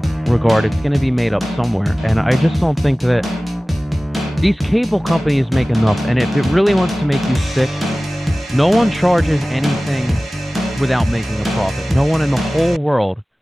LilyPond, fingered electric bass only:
\new Staff \with { instrumentName = "Fingered electric bass" } { \clef bass \time 4/4 \key d \dorian \tempo 4 = 131 ees,2 ees,16 r16 bes,,4. | ees,2 ees,16 r16 bes,,4. | d,2 d,16 r16 a,,4. | d,2 d,16 r16 c,8 b,,8 a,,8 |
g,,8 g,,2 g,,8 g,,4 | g,,8 g,,2 g,,8 b,,4 | c,8 c,2 c,8 c,4 | }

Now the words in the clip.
regard, it's gonna be made up somewhere. And I just don't think that these cable companies make enough. And if it really wants to make you sick, no one charges anything without making a profit. No one in the whole world